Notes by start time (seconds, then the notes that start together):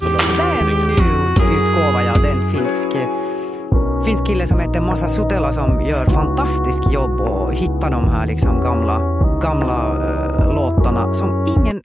Already playing: E2 E3 B3 C#4 G4 F#5
0.18 B3 C#4 E4 F#5, clap, closed hi-hat
0.23 G4
0.61 D#2
0.97 F2 F#4, kick, closed hi-hat
1.36 F#2 F#3 C#4 E4 G#4, kick, closed hi-hat
1.41 A#4
2.15 F#2, kick, closed hi-hat
2.54 F#3 C#4 E4 G#4 B4
2.65 C#5
2.95 G#5
3.71 B1 B2 B3 C#4 D4 A#4, kick, closed hi-hat
3.81 D#4
4.51 A#1 D#4, kick, closed hi-hat
4.88 D#3 B3 C#4 D#4 A#4, finger snap, closed hi-hat
5.68 C2 D#4, kick, closed hi-hat
6.07 C#2 C#3 G#3 B3 D#4 E4 F#4, kick, closed hi-hat
6.86 B1, kick, closed hi-hat
7.25 C#3 G#3 B3 D#4 E4, finger snap, closed hi-hat
7.29 F#4
7.66 C#2
8.04 D#2, kick, closed hi-hat
8.41 E2 E3 B3 C#4 F#4, kick, closed hi-hat
8.46 G4
9.21 C#2 D#4, kick, closed hi-hat
9.59 E3 B3 C#4 F#4 G4, finger snap, closed hi-hat
10.39 F2 E4, kick, closed hi-hat
10.77 F#2 F#3 C#4 E4 G#4 A#4, kick, closed hi-hat
11.57 E2, kick, closed hi-hat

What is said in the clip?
som du har med Det dig är på en singeln. ny utgåva, ja. Det är en finsk, finsk kille som heter Masa Sutela som gör fantastiskt jobb och hittar de här liksom gamla, gamla eh, låtarna som ingen